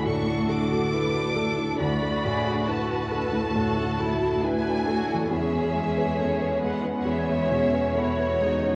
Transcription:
Already playing: D2 D3 A3 D4 E4 F#4
0.04 A2 F#4 A4 C#6
0.27 E4
0.49 A3 D6
0.71 F#4
0.93 D4 E4 B4
1.14 F#4
1.35 A3 A4
1.58 E4
1.79 D2 F#4 D5 B5
2.02 A3
2.23 A2 G#4
2.46 F#4
2.67 E4 A4 B4 A5
2.90 F#4
3.11 A3 A4
3.33 E4
3.55 A2 F#4 A4
3.77 E4
3.99 A3 E4 F#4
4.21 F#4
4.43 D4 E4 B4 G#5
4.65 F#4
4.87 A3 F#4 A4
5.09 E4
5.13 E3
5.18 G#3
5.22 C#4
5.26 B4
5.31 E2 C#4 G#4 E5
5.54 C#4
5.75 G#3
5.97 B4
6.19 C#4 A4 C#5
6.41 B4
6.62 G#3 B3 B4 F#5
6.84 C#4
7.05 E2 B3 G#4 C#5 E5
7.29 G#3
7.52 B2 C#4
7.73 B4
7.95 E4 F#4 A4 C#5
8.20 B4
8.41 G#3 D#4
8.64 C#4

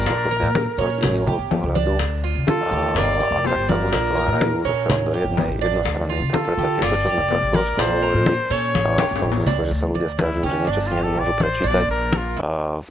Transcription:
Already playing: F4 A#4
0.06 A#1 D4, high bongo, high conga
0.31 A#4, high conga
0.42 A#2
0.55 high bongo, high conga
0.78 A#2 C#4, high bongo, high conga
1.03 A1, high bongo, high conga, low conga
1.26 G4, high bongo, high conga, low conga
1.39 G1
1.51 high bongo, low bongo, high conga
1.63 C#2
1.75 D4, high bongo, high conga
1.99 D2, high bongo, high conga
2.24 F4, high conga
2.35 D3
2.47 F4 A4, high bongo, high conga
2.71 D2 G4, high bongo, high conga
2.95 G1 F4 A#4 D5, high bongo, high conga
3.20 G4, high bongo, high conga
3.31 F1
3.45 G4 C5, high bongo, low bongo, high conga
3.55 G1
3.69 F4 A#4 D5, high bongo, high conga
3.92 A#1 D4, high bongo, high conga
4.17 A#4, high conga
4.27 A#2
4.41 high bongo, high conga
4.64 A#1 C#4, high bongo, high conga
4.88 A1, high bongo, high conga, low conga
5.14 G4, high bongo, high conga
5.24 G1
5.37 high bongo, low bongo, high conga
5.48 A1
5.61 D4, high bongo
5.85 D2, high bongo, high conga
6.09 F4, high conga
6.20 D3
6.33 F4 A4, high bongo, high conga
6.57 D3 G4, high bongo, high conga
6.81 G1 F4 A#4 D5, high bongo, high conga
7.06 G4, high bongo, high conga
7.18 F1
7.30 high bongo, low bongo, high conga
7.41 A1
7.54 G4 A#4 D5, high bongo, high conga
7.77 A#1 D4 F4 C5, high bongo, high conga
8.02 A#4, high conga
8.14 A#2
8.26 high bongo, high conga
8.50 A#2 C#4 A4 C#5, high bongo, high conga
8.74 A1, high bongo, high conga
8.98 G4, high bongo, high conga
9.11 G1
9.16 high bongo
9.22 A1
9.32 low bongo
9.46 C#2 D4, low bongo, low conga
9.71 D2, high conga
9.95 D2 D5, high conga
10.19 E4, high conga
10.43 D3 C#4 G4, high conga
10.67 G1 D4, high conga
10.87 F4
10.91 G4, high conga
11.03 A4
11.16 A1, high conga
11.20 D5
11.40 C5 D5, high conga
11.64 A#1 D4 D5, high conga
11.88 A#1 A#4, high conga
12.13 A#4, high conga
12.17 F4
12.36 A#2 E4, high conga

